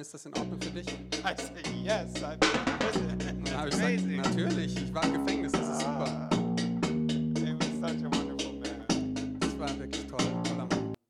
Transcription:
0.35 1.63 B1 medium
0.35 closed hi-hat medium
0.61 closed hi-hat medium
0.87 closed hi-hat medium
1.12 closed hi-hat medium
1.38 closed hi-hat soft
1.64 2.92 B1 medium
1.64 closed hi-hat medium
1.89 closed hi-hat medium
2.15 closed hi-hat medium
2.42 snare soft
2.54 high tom soft
2.67 mid tom medium
2.81 floor tom medium
2.93 3.62 B1 medium
2.93 closed hi-hat medium
3.20 closed hi-hat soft
3.46 closed hi-hat medium
3.71 4.17 F#2 medium
3.71 closed hi-hat medium
3.98 closed hi-hat soft
4.24 4.91 B1 medium
4.24 closed hi-hat medium
4.50 closed hi-hat medium
4.76 closed hi-hat soft
5.02 5.47 C#2 medium
5.02 closed hi-hat medium
5.28 closed hi-hat medium
5.54 6.20 D#2 medium
5.54 closed hi-hat medium
5.79 closed hi-hat medium
6.05 closed hi-hat soft
6.31 6.75 A#1 medium
6.31 closed hi-hat medium
6.57 closed hi-hat soft
6.83 7.49 D#2 medium
6.83 closed hi-hat medium
7.09 closed hi-hat soft
7.36 closed hi-hat medium
7.60 8.04 D#2 medium
7.60 closed hi-hat medium
7.88 closed hi-hat soft
8.12 8.78 C#2 medium
8.12 closed hi-hat medium
8.39 closed hi-hat medium
8.65 closed hi-hat soft
8.89 9.34 G#1 medium
8.89 closed hi-hat medium
9.16 closed hi-hat soft
9.41 10.08 C#2 medium
9.41 closed hi-hat medium
9.67 closed hi-hat medium
9.93 closed hi-hat medium
10.19 10.63 A#1 medium
10.19 closed hi-hat medium
10.45 closed hi-hat medium
10.70 10.95 A1 medium
10.70 closed hi-hat medium

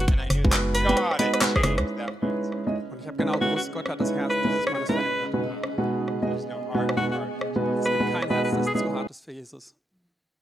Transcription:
0.00 0.28 F#1 medium
0.00 0.05 F#4 medium
0.00 closed hi-hat soft
0.08 kick loud
0.08 closed hi-hat medium
0.30 0.94 F#1 loud
0.30 cross-stick medium
0.30 open hi-hat loud
0.45 0.86 G#3 medium
0.45 0.86 B3 medium
0.45 0.86 D#4 medium
0.45 0.86 F#4 medium
0.45 0.86 B4 loud
0.45 kick loud
0.52 clap loud
0.52 closed hi-hat medium
0.75 1.08 B4 medium
0.75 cross-stick soft
0.75 open hi-hat loud
0.89 0.97 G#3 medium
0.89 0.97 B3 medium
0.89 0.97 D#4 medium
0.89 0.97 F#4 medium
0.89 0.97 B4 loud
0.89 closed hi-hat soft
0.97 cross-stick medium
0.97 closed hi-hat medium
1.11 cross-stick medium
1.19 1.39 G#3 medium
1.19 1.39 B3 medium
1.19 1.39 D#4 medium
1.19 1.39 F#4 medium
1.19 1.28 B4 medium
1.19 1.39 D#5 loud
1.19 open hi-hat loud
1.33 1.38 B4 medium
1.33 cross-stick medium
1.33 closed hi-hat medium
1.41 1.50 G#3 medium
1.41 1.50 B3 medium
1.41 1.50 D#4 medium
1.41 1.50 F#4 medium
1.41 1.50 B4 loud
1.41 cross-stick medium
1.41 clap loud
1.41 closed hi-hat medium
1.56 1.61 G#4 medium
1.56 kick medium
1.56 cross-stick medium
1.63 1.79 F#1 medium
1.63 2.08 G#3 medium
1.63 2.08 C#4 medium
1.63 2.08 D#4 medium
1.63 2.08 E4 medium
1.63 1.73 G#4 medium
1.63 2.08 B4 medium
1.63 cross-stick loud
1.63 open hi-hat loud
1.78 1.84 D#2 medium
1.78 cross-stick medium
1.78 closed hi-hat soft
1.86 6.45 C#4 medium
2.08 cross-stick medium
2.22 2.63 G#3 medium
2.22 2.63 C#4 medium
2.22 2.63 D#4 medium
2.22 2.63 E4 medium
2.22 2.63 B4 medium
2.36 9.07 G#4 medium
2.52 cross-stick soft
2.67 2.75 G#3 medium
2.67 2.75 C#4 medium
2.67 2.75 D#4 medium
2.67 2.75 E4 medium
2.67 2.75 D#5 medium
2.85 9.07 D#5 medium
3.19 3.34 G#3 medium
3.19 3.34 C#4 medium
3.19 3.34 D#4 medium
3.19 3.34 E4 medium
3.19 3.34 B4 medium
3.33 cross-stick medium
3.41 3.50 G#3 medium
3.41 3.50 C#4 medium
3.41 3.50 D#4 medium
3.41 3.50 E4 medium
3.41 3.51 F#4 medium
3.41 3.50 B4 medium
3.56 3.61 F#4 medium
3.86 cross-stick medium
4.00 4.41 G#3 medium
4.00 4.41 C#4 medium
4.00 4.41 D#4 medium
4.00 4.41 E4 medium
4.00 4.41 B4 medium
4.30 4.64 B4 medium
4.30 cross-stick soft
4.44 4.52 G#3 medium
4.44 4.52 C#4 medium
4.44 4.52 D#4 medium
4.44 4.52 E4 medium
4.44 4.52 B4 medium
4.67 4.72 C#5 medium
4.67 cross-stick medium
4.75 4.84 C#5 medium
4.89 4.97 G#3 medium
4.89 4.97 C#4 medium
4.89 4.97 D#4 medium
4.89 4.97 E4 medium
4.89 5.25 B4 medium
4.89 4.97 B4 loud
5.19 9.07 B3 medium
5.34 5.38 B2 medium
5.34 5.38 G#3 medium
5.34 5.38 B3 medium
5.34 5.38 D#4 medium
5.34 5.38 F#4 medium
5.34 5.38 B4 medium
5.55 9.07 G#5 medium
5.63 cross-stick medium
5.78 6.19 B2 medium
5.78 6.19 G#3 medium
5.78 6.19 B3 medium
5.78 6.19 D#4 medium
5.78 6.19 F#4 medium
5.78 6.19 B4 medium
6.08 cross-stick soft
6.22 6.30 B2 medium
6.22 6.30 G#3 medium
6.22 6.30 B3 medium
6.22 6.30 D#4 medium
6.22 6.30 F#4 medium
6.22 6.30 D#5 medium
6.75 6.89 B2 medium
6.75 6.89 G#3 medium
6.75 6.89 B3 medium
6.75 6.89 D#4 medium
6.75 6.89 F#4 medium
6.75 6.89 B4 medium
6.89 cross-stick medium
6.97 7.06 B2 medium
6.97 7.06 G#3 medium
6.97 7.06 B3 medium
6.97 7.06 D#4 medium
6.97 7.06 F#4 medium
6.97 7.06 B4 medium
7.11 7.16 F#4 medium
7.41 cross-stick medium
7.56 7.97 B2 medium
7.56 7.97 G#3 medium
7.56 7.97 B3 medium
7.56 7.97 D#4 medium
7.56 7.97 F#4 medium
7.56 7.97 B4 medium
7.86 8.20 B4 medium
7.86 cross-stick soft
8.00 8.08 B2 medium
8.00 8.08 G#3 medium
8.00 8.08 B3 medium
8.00 8.08 D#4 medium
8.00 8.08 F#4 medium
8.00 8.08 B4 medium
8.22 cross-stick medium
8.30 8.50 B2 medium
8.30 8.50 G#3 medium
8.30 8.50 B3 medium
8.30 8.50 D#4 medium
8.30 8.51 F#4 medium
8.30 8.39 B4 medium
8.30 8.50 D#5 medium
8.45 8.50 B4 medium
8.52 8.62 B2 medium
8.52 8.62 G#3 medium
8.52 8.61 B3 medium
8.52 8.61 D#4 medium
8.52 8.62 F#4 medium
8.52 8.62 B4 medium
8.67 8.72 G#4 medium
8.75 9.07 G#3 medium
8.75 9.07 C#4 medium
8.75 9.07 D#4 medium
8.75 9.07 E4 medium
8.75 8.84 G#4 medium
8.75 9.07 B4 medium
8.97 9.07 C#4 medium

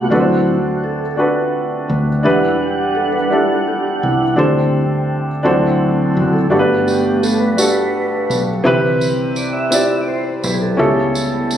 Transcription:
0.00 0.10 D4 medium
0.00 5.40 D4 medium
0.00 0.11 F#4 medium
0.00 0.13 G4 medium
0.00 0.12 A4 medium
0.00 0.13 B4 medium
0.05 0.11 F4 medium
0.10 1.85 D2 medium
0.10 1.14 D3 medium
0.10 0.58 F#3 soft
0.10 2.23 A3 medium
0.10 0.59 C4 soft
0.10 2.23 C4 medium
0.10 1.01 D4 medium
0.10 0.59 E4 soft
0.10 1.02 F#4 medium
0.10 0.46 F#4 medium
0.10 1.02 A4 medium
0.10 0.19 B4 medium
0.19 1.06 C5 medium
0.48 0.84 F#4 medium
0.84 1.16 A4 medium
1.17 2.08 D4 medium
1.17 2.08 F#4 medium
1.17 2.09 A4 medium
1.17 2.09 B4 medium
1.89 2.22 D2 medium
2.23 3.99 E1 medium
2.23 3.27 E3 medium
2.23 4.36 G3 medium
2.23 4.34 G3 soft
2.23 4.36 B3 medium
2.23 3.14 D4 medium
2.23 4.34 D4 soft
2.23 3.15 E4 medium
2.23 4.36 E4 medium
2.23 2.58 E4 medium
2.23 3.15 G4 medium
2.23 3.16 B4 medium
2.23 4.35 F#5 medium
2.61 2.97 G4 medium
2.95 3.14 A4 medium
3.13 3.31 B4 medium
3.30 4.21 D4 medium
3.30 4.22 E4 medium
3.30 4.22 G4 medium
3.30 3.68 A4 medium
3.30 4.23 A4 medium
3.67 4.04 G4 medium
4.03 4.36 C2 medium
4.03 4.36 E4 medium
4.36 5.41 D2 medium
4.36 5.41 D3 medium
4.36 4.85 G3 soft
4.36 6.49 A3 medium
4.36 6.49 C4 medium
4.36 4.85 C4 soft
4.36 5.28 D4 medium
4.36 4.85 E4 medium
4.36 5.28 G4 medium
4.36 5.43 G4 medium
4.36 5.29 A4 medium
4.36 5.29 C5 medium
5.43 6.18 D2 medium
5.43 6.47 D3 medium
5.43 6.47 F#3 medium
5.43 6.47 C4 soft
5.43 6.34 D4 medium
5.43 8.61 D4 medium
5.43 6.48 E4 medium
5.43 6.35 F#4 medium
5.43 8.61 A4 medium
5.43 6.35 A4 medium
5.43 6.36 C5 medium
6.15 6.49 F#1 medium
6.15 6.34 F#4 medium
6.33 6.89 A4 loud
6.50 8.26 G1 medium
6.50 7.54 G2 medium
6.50 10.74 G3 medium
6.50 7.54 G3 soft
6.50 7.54 A3 soft
6.50 7.55 B3 medium
6.50 7.41 D4 medium
6.50 7.42 F#4 medium
6.50 7.42 G4 medium
6.50 6.59 A4 medium
6.59 7.46 B4 medium
6.87 7.24 G4 medium
6.87 tambourine medium
7.23 7.42 A4 medium
7.23 tambourine medium
7.40 8.43 B4 medium
7.57 8.48 D4 medium
7.57 8.49 F#4 medium
7.57 8.49 G4 medium
7.57 8.50 A4 medium
7.57 tambourine medium
8.30 8.63 B1 medium
8.30 tambourine soft
8.63 10.39 C2 loud
8.63 9.68 C3 medium
8.63 9.12 D3 medium
8.63 9.13 E3 soft
8.63 10.76 C4 medium
8.63 9.55 C4 medium
8.63 10.76 E4 medium
8.63 9.55 E4 medium
8.63 9.56 G4 medium
8.63 9.56 B4 medium
8.63 9.13 B4 medium
9.01 tambourine medium
9.36 9.55 D5 loud
9.36 tambourine medium
9.53 10.01 E5 loud
9.71 10.62 C4 medium
9.71 10.62 E4 medium
9.71 10.63 G4 medium
9.71 10.63 D5 medium
9.71 tambourine loud
10.01 10.08 D5 medium
10.08 10.24 C5 medium
10.44 10.76 B1 medium
10.44 10.54 B4 medium
10.44 tambourine medium
10.54 10.61 G#4 medium
10.62 11.57 A4 medium
10.77 11.57 C#2 medium
10.77 11.57 C#3 medium
10.77 11.57 G3 medium
10.77 11.57 G3 soft
10.77 11.57 A3 medium
10.77 11.57 B3 medium
10.77 11.57 C#4 medium
10.77 11.57 E4 medium
10.77 11.57 G4 medium
10.77 11.57 A4 medium
11.15 tambourine medium
11.51 tambourine medium

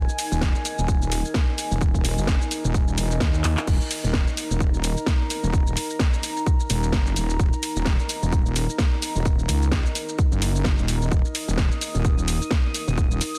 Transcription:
0.00 13.38 D#4 medium
0.00 13.38 A#4 medium
0.00 3.66 G#5 medium
0.09 shaker soft
0.19 open hi-hat loud
0.19 shaker medium
0.32 0.53 D#1 loud
0.32 shaker soft
0.41 kick loud
0.41 snare loud
0.41 shaker soft
0.55 shaker soft
0.65 open hi-hat medium
0.65 shaker medium
0.78 1.23 D#1 loud
0.78 shaker soft
0.88 kick loud
0.88 shaker soft
1.02 shaker soft
1.12 open hi-hat loud
1.12 shaker medium
1.25 shaker soft
1.34 kick loud
1.34 snare loud
1.34 shaker soft
1.58 open hi-hat medium
1.58 shaker medium
1.71 2.03 D#1 loud
1.71 shaker soft
1.81 kick loud
1.81 shaker soft
1.94 kick medium
1.94 shaker soft
2.05 2.16 D#1 loud
2.05 open hi-hat loud
2.05 shaker medium
2.18 2.39 F#1 loud
2.18 shaker soft
2.27 kick loud
2.27 snare loud
2.27 shaker soft
2.41 shaker soft
2.51 open hi-hat medium
2.51 shaker medium
2.64 2.96 D#1 loud
2.64 shaker soft
2.74 kick loud
2.74 shaker soft
2.88 shaker soft
2.98 3.19 E1 loud
2.98 open hi-hat loud
2.98 shaker medium
3.11 shaker soft
3.20 3.43 D#2 loud
3.20 kick loud
3.20 snare loud
3.20 shaker soft
3.34 shaker soft
3.44 3.55 D#2 loud
3.44 clap medium
3.44 open hi-hat medium
3.44 shaker medium
3.57 clap loud
3.57 shaker soft
3.67 3.78 D#1 loud
3.67 11.10 A#5 medium
3.67 kick loud
3.67 crash medium
3.67 shaker soft
3.81 shaker soft
3.91 open hi-hat loud
3.91 shaker medium
4.04 4.25 D#1 loud
4.04 shaker soft
4.13 kick loud
4.13 snare loud
4.13 shaker soft
4.27 shaker soft
4.37 open hi-hat medium
4.37 shaker medium
4.50 4.95 D#1 loud
4.50 shaker soft
4.60 kick loud
4.60 shaker soft
4.74 shaker soft
4.84 open hi-hat loud
4.84 shaker medium
4.97 shaker soft
5.06 kick loud
5.06 snare loud
5.06 shaker soft
5.30 open hi-hat medium
5.30 shaker medium
5.43 5.75 D#1 loud
5.43 shaker soft
5.53 kick loud
5.53 shaker soft
5.67 shaker soft
5.77 open hi-hat loud
5.77 shaker medium
5.90 shaker soft
5.99 kick loud
5.99 snare loud
5.99 shaker soft
6.13 shaker soft
6.23 open hi-hat medium
6.23 shaker medium
6.37 shaker soft
6.47 kick loud
6.47 shaker soft
6.60 shaker soft
6.70 6.91 D#1 medium
6.70 open hi-hat loud
6.70 shaker medium
6.83 shaker soft
6.92 7.15 F#1 medium
6.92 kick loud
6.92 snare loud
6.92 shaker soft
7.06 shaker soft
7.16 7.38 D#1 loud
7.16 open hi-hat medium
7.16 shaker medium
7.30 shaker soft
7.40 7.50 D#1 loud
7.40 kick loud
7.40 shaker soft
7.53 shaker soft
7.63 open hi-hat loud
7.63 shaker medium
7.76 7.97 D#1 loud
7.76 shaker soft
7.85 kick loud
7.85 snare loud
7.85 shaker soft
7.99 shaker soft
8.09 open hi-hat loud
8.09 shaker medium
8.22 8.67 D#1 loud
8.22 shaker soft
8.33 kick loud
8.33 shaker soft
8.46 shaker soft
8.56 open hi-hat loud
8.56 shaker medium
8.69 shaker soft
8.78 kick loud
8.78 snare loud
8.78 shaker soft
9.02 open hi-hat loud
9.02 shaker medium
9.15 9.47 D#1 loud
9.15 shaker soft
9.26 kick loud
9.26 shaker soft
9.39 shaker soft
9.49 9.83 C#2 medium
9.49 open hi-hat loud
9.49 shaker medium
9.62 shaker soft
9.72 kick loud
9.72 snare loud
9.72 shaker soft
9.86 shaker soft
9.95 open hi-hat medium
9.95 shaker medium
10.09 shaker soft
10.19 kick loud
10.19 shaker soft
10.32 10.76 F#1 loud
10.32 shaker soft
10.42 open hi-hat loud
10.42 shaker medium
10.55 shaker soft
10.65 kick loud
10.65 snare loud
10.65 shaker soft
10.78 11.10 D#1 medium
10.78 shaker soft
10.88 open hi-hat medium
10.88 shaker medium
11.02 shaker soft
11.12 11.23 D#1 medium
11.12 13.38 D#6 medium
11.12 kick loud
11.12 shaker soft
11.25 shaker soft
11.35 open hi-hat loud
11.35 shaker medium
11.48 11.69 D#1 loud
11.48 shaker soft
11.58 kick loud
11.58 snare loud
11.58 shaker soft
11.72 shaker soft
11.81 open hi-hat medium
11.81 shaker medium
11.94 12.39 D#1 loud
11.94 shaker soft
12.05 kick loud
12.05 shaker soft
12.18 shaker soft
12.28 open hi-hat loud
12.28 shaker medium
12.41 shaker soft
12.51 kick loud
12.51 snare loud
12.51 shaker soft
12.74 open hi-hat medium
12.74 shaker medium
12.88 13.19 D#1 loud
12.88 shaker soft
12.98 kick loud
12.98 shaker soft
13.11 shaker soft
13.21 open hi-hat loud
13.21 shaker medium
13.34 shaker soft

